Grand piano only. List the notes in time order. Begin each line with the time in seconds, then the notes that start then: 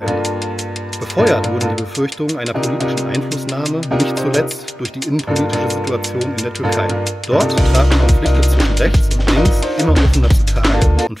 0.06 G2 A#3 D4 F4 A4
1.18 G2 A#3 D4 F4 A4
1.43 G2 A#3 D4 F4 A#4
1.60 G2 A#3 D4 F4 A4
2.54 C3 D4 D#4 F4 G4 A#4
2.79 C3 D4 D#4 F4 G4 A#4
3.91 C3 D4 D#4 F4 G4 A#4
4.16 C3 D4 D#4 F4 G4 C5
4.33 C3 D4 D#4 F4 G4 A#4
5.27 G2 A#3 D4 F4 A4
5.52 G2 A#3 D4 F4 A4
6.63 G2 A#3 D4 F4 A4
6.89 G2 A#3 D4 F4 A#4
7.32 G2 A#3 D4 F4 A#4
7.40 C3 D4 D#4 F4 G4 A4
7.56 D4 D#4 F4 A#4
8.00 D4 D#4 F4 A#4
8.24 D4 D#4 F4 A#4
9.36 D4 D#4 F4 A#4
9.62 D4 D#4 F4 C5
9.78 D4 D#4 F4 A#4
10.72 A#3 D4 F4 A4
10.97 A#3 D4 F4 A4